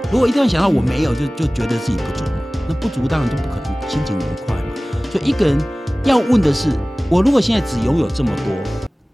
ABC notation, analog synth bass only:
X:1
M:4/4
L:1/16
Q:"Swing 16ths" 1/4=108
K:Gm
V:1 name="Analog synth bass" clef=bass
G,,,2 z G,,, D,, D,, z B,,, z2 G,,,2 z B,,, G,,, _A,,, | G,,, z F,,, z A,,, A,,, z G,,, F,,,2 z2 F,,, z _A,,, z | G,,,2 z G,,, D,, D,, z B,,, z2 G,,,2 z B,,, G,,, _A,,, | G,,, z F,,, z A,,, A,,, z G,,, G,, F,, z D,, C,, z A,,, _A,,, |]